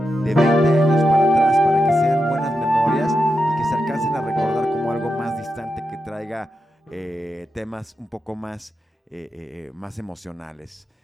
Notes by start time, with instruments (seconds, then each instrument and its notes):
0.36 synth keys D#3 A#3 F4 G4 D5
0.89 soft synth lead G5
1.88 soft synth lead F5
2.38 soft synth lead A5
2.86 synth keys D#3 A3 A#3 F4 G4
3.37 soft synth lead A#5
3.87 soft synth lead A5
4.16 soft synth lead G5
4.36 synth keys D#3 A#3 F4 G4 D5
6.86 synth keys D#3 A#3 F4 G4 G#4
6.95 synth keys A3
7.38 synth keys D#5
7.88 synth keys A#5